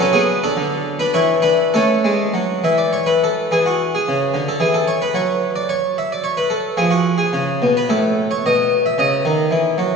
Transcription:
<<
  \new Staff \with { instrumentName = "Harpsichord" } { \time 3/4 \key cis \phrygian \tempo 4 = 110 <cis' a'>16 <b gis'>8 <d' a'>4 <d' b'>16 <e' cis''>8 <d' b'>8 | <cis' a'>4. e''16 d''16 cis''16 b'16 a'8 | gis'16 fis'8 gis'4 a'16 gis'16 a'16 cis''16 b'16 | cis''8. d''16 cis''8 e''16 d''16 cis''16 b'16 a'8 |
gis'16 fis'8 gis'4 b'16 a'8. cis''16 | dis''8. e''16 dis''8 r4. | }
  \new Staff \with { instrumentName = "Harpsichord" } { \clef bass \time 3/4 \key cis \phrygian fis4 d4 e4 | a8 gis8 fis8 e4. | e4 cis8 d8 e4 | fis2. |
eis4 cis8 b,8 a,4 | b,4 cis8 dis8 e8 fis8 | }
>>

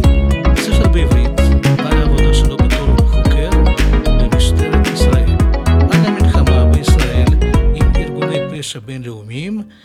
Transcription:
<<
  \new Staff \with { instrumentName = "Synth pluck" } { \time 4/4 \key cis \dorian \tempo 4 = 112 cis''8 b'8 r16 cis''16 r16 b'16 r8 cis''8. r8. | ais'8 r16 cis''16 dis''16 r8 dis''16 dis''16 r8 cis''16 r8 dis''16 r16 | b'8 gis'8 r16 b'16 r16 e''16 r8 e''8. r8. | dis''8 r16 cis''16 dis''16 r8 gis'16 ais'16 r8 ais'16 r8 cis''16 r16 | }
  \new Staff \with { instrumentName = "Synth stab" } { \time 4/4 \key cis \dorian <gis cis' e' gis' cis''>8 r16 <gis cis' e' gis' cis''>8. r8 <gis cis' e' gis' cis''>16 r16 <gis cis' e' gis' cis''>8 r16 <gis cis' e' gis' dis''>16 <ais b dis' gis' ais'>8~ | <ais b dis' gis' ais'>8 r16 <ais b dis' gis' cis''>8. r8 <ais b dis' gis' ais'>16 r16 <ais b dis' gis' ais'>8 r16 <ais b dis' gis' ais'>8 r16 | <gis b e' fis' gis'>8 r16 <gis b e' fis' gis'>8. r8 <gis b e' fis' gis'>16 r16 <gis b e' fis' gis'>8 r16 <gis b e' fis' gis'>8 r16 | <fis ais dis' fis' ais'>8 r16 <fis ais dis' fis' ais'>8. r8 <fis ais cis' fis' ais'>16 r16 <fis ais cis' fis' ais'>8 r16 <fis ais cis' fis' cis''>8 r16 | }
  \new Staff \with { instrumentName = "Clean electric guitar" } { \time 4/4 \key cis \dorian cis'16 r8 fis'16 r8 e'16 r8 cis'16 r16 cis'16 r16 b16 r16 ais16 | gis16 r8 b16 r8 ais16 r16 cis'16 r8 b16 r8 ais16 gis16 | e'16 r8 fis'16 r8 e'16 r8 cis'16 r16 cis'16 r16 b16 r16 e'16 | dis'16 r8 fis'16 r8 dis'16 r16 e'16 r8 cis'16 r4 | }
  \new Staff \with { instrumentName = "Analog synth pad" } { \clef bass \time 4/4 \key cis \dorian << { <gis e'>2.~ <gis e'>8 <dis' ais'>8~ | <dis' ais'>1 | <b fis'>1 | <ais fis'>1 | } \\ { <cis e>2.~ <cis e>8 b,8~ | b,1 | e1 | <dis fis>2 <cis fis>2 | } >> }
  \new Staff \with { instrumentName = "Analog synth bass" } { \clef bass \time 4/4 \key cis \dorian cis,8. b,,16 r16 b,,16 r16 cis,16 r8 cis,8 cis16 r16 gis,,16 g,,16 | gis,,8. ais,,16 r16 b,,16 r16 gis,,16 r8 ais,,8 gis,,8 dis,,8 | e,8. cis,16 r16 cis,16 r16 e,16 r8 e,8 e16 r16 e,16 d,16 | dis,8. cis,16 r16 dis,16 r16 ais,,16 fis,,8 e,,8 r4 | }
  \new DrumStaff \with { instrumentName = "Drums" } \drummode { \time 4/4 <hh bd>8 hh8 <hc hh sn>8 <hh bd>8 <hh bd>8 hh8 <hc hh sn>8 hh8 | hh8 hh16 bd16 <hc hh sn>8 <hh bd>8 <hh bd>8 hh8 <hc hh sn>8 hh8 | <hh bd>8 hh8 <hc hh sn>8 <hh bd>8 <hh bd>8 hh8 <hc hh sn>8 hh8 | hh8 hh16 bd16 <hc hh sn>8 <hh bd>8 <hh bd>8 <hh bd>8 r4 | }
>>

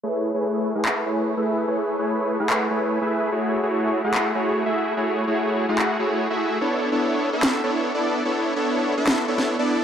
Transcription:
<<
  \new Staff \with { instrumentName = "Supersaw synth" } { \time 4/4 \key a \major \tempo 4 = 146 <a e' gis' b' cis''>8. <a e' gis' b' cis''>4 <a e' gis' b' fis''>8. <a e' gis' b' cis''>8. <a e' gis' b' e''>8. | <a e' gis' b' cis''>8. <a e' gis' b' cis''>4 <a e' gis' b' fis''>8. <a e' gis' b' cis''>8. <a e' gis' b' e''>8. | <a e' fis' gis' cis''>8. <a e' fis' gis' cis''>4 <a e' fis' gis' fis''>8. <a e' fis' gis' cis''>8. <a e' fis' gis' e''>8. | <a e' fis' gis' cis''>8. <a e' fis' gis' cis''>4 <a e' fis' gis' fis''>8. <a e' fis' gis' cis''>8. <a e' fis' gis' e''>8. |
<b d' e' a' cis''>8. <b d' e' a' cis''>4 <b d' e' a' e''>8. <b d' e' a' cis''>8. <b d' e' a' d''>8. | <b d' e' a' cis''>8. <b d' e' a' cis''>4 <b d' e' a' e''>8. <b d' e' a' cis''>8. <b d' e' a' d''>8. | }
  \new DrumStaff \with { instrumentName = "Drums" } \drummode { \time 4/4 r4 r4 hc4 r4 | r4 r4 hc4 r4 | r4 r4 hc4 r4 | r4 r4 hc4 r4 |
r4 r4 <hc sn>4 r4 | r4 r4 <hc sn>8. sn16 r4 | }
>>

